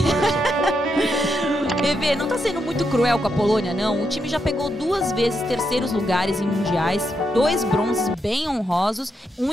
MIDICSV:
0, 0, Header, 1, 4, 480
1, 0, Start_track
1, 0, Tempo, 538600
1, 43, Time_signature, 3, 2, 24, 8
1, 2444, Tempo, 569260
1, 4844, Tempo, 531915
1, 7148, End_track
2, 0, Start_track
2, 0, Title_t, "Ambient pad"
2, 0, Program_c, 0, 92
2, 0, Note_on_c, 0, 62, 58
2, 0, Note_on_c, 0, 66, 58
2, 0, Note_on_c, 0, 73, 54
2, 1438, Note_off_c, 0, 62, 0
2, 1463, Note_off_c, 0, 66, 0
2, 1465, Note_off_c, 0, 73, 0
2, 1473, Note_on_c, 0, 66, 55
2, 1475, Note_on_c, 0, 73, 55
2, 1476, Note_on_c, 0, 50, 58
2, 4329, Note_off_c, 0, 66, 0
2, 4330, Note_off_c, 0, 50, 0
2, 4330, Note_off_c, 0, 73, 0
2, 4356, Note_on_c, 0, 62, 52
2, 4359, Note_on_c, 0, 66, 52
2, 4361, Note_on_c, 0, 74, 56
2, 7148, Note_off_c, 0, 62, 0
2, 7148, Note_off_c, 0, 66, 0
2, 7148, Note_off_c, 0, 74, 0
2, 7148, End_track
3, 0, Start_track
3, 0, Title_t, "Upright piano"
3, 0, Program_c, 1, 0
3, 0, Control_c, 1, 64, 127
3, 47, Note_on_c, 1, 38, 55
3, 58, Control_c, 1, 64, 0
3, 183, Control_c, 1, 64, 127
3, 501, Note_off_c, 1, 38, 0
3, 516, Note_on_c, 1, 62, 42
3, 523, Note_on_c, 1, 66, 42
3, 525, Note_on_c, 1, 73, 44
3, 954, Note_off_c, 1, 62, 0
3, 957, Note_off_c, 1, 66, 0
3, 958, Note_off_c, 1, 73, 0
3, 994, Note_on_c, 1, 62, 41
3, 999, Note_on_c, 1, 66, 43
3, 1004, Note_on_c, 1, 73, 44
3, 1435, Note_off_c, 1, 62, 0
3, 1437, Note_off_c, 1, 66, 0
3, 1439, Note_off_c, 1, 73, 0
3, 1476, Note_on_c, 1, 35, 50
3, 1485, Control_c, 1, 64, 0
3, 1614, Control_c, 1, 64, 127
3, 1943, Note_off_c, 1, 35, 0
3, 1954, Note_on_c, 1, 62, 35
3, 1961, Note_on_c, 1, 66, 34
3, 1964, Note_on_c, 1, 73, 37
3, 2408, Note_off_c, 1, 62, 0
3, 2411, Note_off_c, 1, 66, 0
3, 2413, Note_off_c, 1, 73, 0
3, 2447, Note_on_c, 1, 50, 31
3, 2451, Note_on_c, 1, 66, 32
3, 2455, Note_on_c, 1, 73, 35
3, 2887, Note_off_c, 1, 50, 0
3, 2889, Note_off_c, 1, 66, 0
3, 2891, Note_off_c, 1, 73, 0
3, 2929, Note_on_c, 1, 35, 37
3, 2934, Control_c, 1, 64, 0
3, 3070, Control_c, 1, 64, 127
3, 3389, Note_off_c, 1, 35, 0
3, 3405, Note_on_c, 1, 62, 26
3, 3410, Note_on_c, 1, 66, 27
3, 3411, Note_on_c, 1, 73, 30
3, 3849, Note_off_c, 1, 62, 0
3, 3851, Note_off_c, 1, 66, 0
3, 3852, Note_off_c, 1, 73, 0
3, 3884, Note_on_c, 1, 62, 26
3, 3887, Note_on_c, 1, 66, 26
3, 3889, Note_on_c, 1, 73, 30
3, 4328, Note_off_c, 1, 62, 0
3, 4330, Note_off_c, 1, 66, 0
3, 4331, Note_off_c, 1, 73, 0
3, 4355, Note_on_c, 1, 78, 59
3, 4363, Note_on_c, 1, 38, 41
3, 4377, Control_c, 1, 64, 0
3, 4498, Control_c, 1, 64, 127
3, 4519, Note_on_c, 1, 69, 36
3, 4681, Note_on_c, 1, 66, 33
3, 4779, Note_off_c, 1, 69, 0
3, 4806, Note_off_c, 1, 78, 0
3, 4842, Note_on_c, 1, 69, 37
3, 4843, Note_on_c, 1, 83, 66
3, 4941, Note_off_c, 1, 66, 0
3, 5008, Note_on_c, 1, 45, 32
3, 5104, Note_off_c, 1, 69, 0
3, 5164, Note_on_c, 1, 69, 36
3, 5265, Note_off_c, 1, 45, 0
3, 5327, Note_on_c, 1, 66, 37
3, 5423, Note_off_c, 1, 69, 0
3, 5491, Note_on_c, 1, 69, 35
3, 5586, Note_off_c, 1, 66, 0
3, 5646, Note_on_c, 1, 45, 36
3, 5748, Note_off_c, 1, 69, 0
3, 5777, Note_off_c, 1, 83, 0
3, 5778, Note_off_c, 1, 38, 0
3, 5807, Note_on_c, 1, 38, 46
3, 5821, Note_on_c, 1, 81, 52
3, 5830, Control_c, 1, 64, 0
3, 5906, Note_off_c, 1, 45, 0
3, 5953, Control_c, 1, 64, 127
3, 5971, Note_on_c, 1, 69, 39
3, 6131, Note_on_c, 1, 66, 36
3, 6228, Note_off_c, 1, 69, 0
3, 6264, Note_off_c, 1, 81, 0
3, 6291, Note_on_c, 1, 69, 41
3, 6298, Note_on_c, 1, 78, 64
3, 6387, Note_off_c, 1, 66, 0
3, 6443, Note_on_c, 1, 45, 38
3, 6518, Note_off_c, 1, 78, 0
3, 6524, Note_on_c, 1, 79, 66
3, 6547, Note_off_c, 1, 69, 0
3, 6604, Note_on_c, 1, 69, 44
3, 6701, Note_off_c, 1, 45, 0
3, 6748, Note_off_c, 1, 79, 0
3, 6756, Note_on_c, 1, 81, 69
3, 6764, Note_on_c, 1, 66, 45
3, 6859, Note_off_c, 1, 69, 0
3, 6915, Note_on_c, 1, 69, 48
3, 6982, Note_off_c, 1, 81, 0
3, 6999, Note_on_c, 1, 78, 67
3, 7018, Note_off_c, 1, 66, 0
3, 7078, Note_on_c, 1, 45, 42
3, 7148, Note_off_c, 1, 38, 0
3, 7148, Note_off_c, 1, 45, 0
3, 7148, Note_off_c, 1, 69, 0
3, 7148, Note_off_c, 1, 78, 0
3, 7148, End_track
4, 0, Start_track
4, 0, Title_t, "Cello"
4, 0, Program_c, 2, 42
4, 54, Note_on_c, 2, 62, 95
4, 759, Note_on_c, 2, 64, 77
4, 772, Note_off_c, 2, 62, 0
4, 1000, Note_on_c, 2, 62, 75
4, 1014, Note_off_c, 2, 64, 0
4, 1473, Note_off_c, 2, 62, 0
4, 1483, Note_on_c, 2, 62, 72
4, 1726, Note_on_c, 2, 57, 60
4, 1739, Note_off_c, 2, 62, 0
4, 2206, Note_on_c, 2, 59, 51
4, 2219, Note_off_c, 2, 57, 0
4, 2460, Note_on_c, 2, 61, 61
4, 2472, Note_off_c, 2, 59, 0
4, 2925, Note_off_c, 2, 61, 0
4, 2930, Note_on_c, 2, 59, 57
4, 4102, Note_off_c, 2, 59, 0
4, 4363, Note_on_c, 2, 66, 50
4, 4610, Note_on_c, 2, 64, 43
4, 4622, Note_off_c, 2, 66, 0
4, 4857, Note_on_c, 2, 62, 43
4, 4870, Note_off_c, 2, 64, 0
4, 5103, Note_on_c, 2, 66, 46
4, 5117, Note_off_c, 2, 62, 0
4, 5332, Note_on_c, 2, 64, 42
4, 5345, Note_off_c, 2, 66, 0
4, 5589, Note_on_c, 2, 62, 50
4, 5603, Note_off_c, 2, 64, 0
4, 6293, Note_on_c, 2, 66, 63
4, 6306, Note_off_c, 2, 62, 0
4, 7148, Note_off_c, 2, 66, 0
4, 7148, End_track
0, 0, End_of_file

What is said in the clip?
Olha só. Evê, não tá sendo muito cruel com a Polônia, não. O time já pegou duas vezes terceiros lugares em mundiais, dois bronzes bem honrosos, um